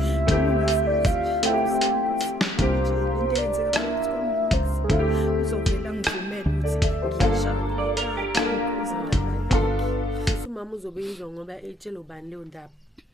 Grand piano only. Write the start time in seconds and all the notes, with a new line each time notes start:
Already playing: E3 A3 C4 F4 G4
0.27 A3 C4 E4
0.31 G4
1.42 A3 C4 E4
1.46 F4
1.53 G4
2.57 A#3 D4 E4
2.61 G4
2.66 F4
3.73 A#3 D4 F4
3.77 A#4
4.88 A3 C4 E4
4.93 F4
4.99 G4
6.64 A4 D5
6.83 A4 E5
7.02 G4 C5
7.19 A#3 D4 F4
7.24 A4
8.34 A#3 D4 F4
8.39 A4
8.45 A#4
9.50 B3 D4 F4
9.54 A4